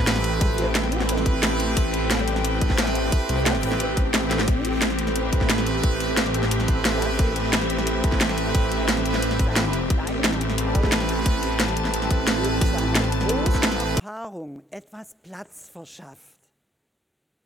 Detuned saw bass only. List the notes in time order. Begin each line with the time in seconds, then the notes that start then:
Already playing: A1
0.41 A1
1.77 A1
2.61 A1
3.29 C2
3.63 A1
4.48 A1
5.33 A1
5.83 A1
6.68 A1
7.19 A1
8.04 A1
8.55 A1
9.06 A1
9.90 A1
10.75 A1
11.26 A1
12.61 A1
13.46 A1